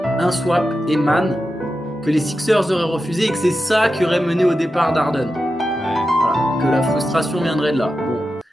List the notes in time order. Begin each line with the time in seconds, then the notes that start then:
0.04 C2 E5
0.55 E3 A3 E4 D5
0.95 B4
1.07 C#2 E3 A3 G4 C#5
1.60 D2 B4
2.16 D3 G3 G4
2.75 D2 D3 A3 F#4
3.28 G2 B4
3.84 D3 B3 G4 C5
3.97 E5
4.10 D5
4.38 D3 B3 G4 E5
4.73 F#5
4.85 E2 E5
5.35 E3 B3 G4 F#5
5.60 G5
5.84 E3 B3 G4 A5
5.95 B5
6.08 C6
6.20 B5
6.34 C2 E3 C4 E4 A5
6.61 F#5
6.72 E5
6.87 D2 G3 B3 D4 D5
7.41 D2 F#3 A3 D4 C5
7.83 A4
7.98 G2 A4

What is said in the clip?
un swap et man que les Sixers auraient refusé et que c'est ça qui aurait mené au départ d'Arden. Voilà, que la frustration viendrait de là. Bon,